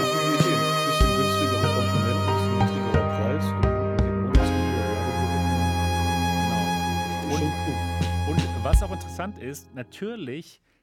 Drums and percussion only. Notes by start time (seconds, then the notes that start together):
0.40 snare, closed hi-hat
1.00 kick, closed hi-hat
1.63 high tom
1.95 high tom
2.60 mid tom
2.94 mid tom
3.63 floor tom
3.99 floor tom
4.35 kick, crash
8.01 snare
8.38 snare
8.73 kick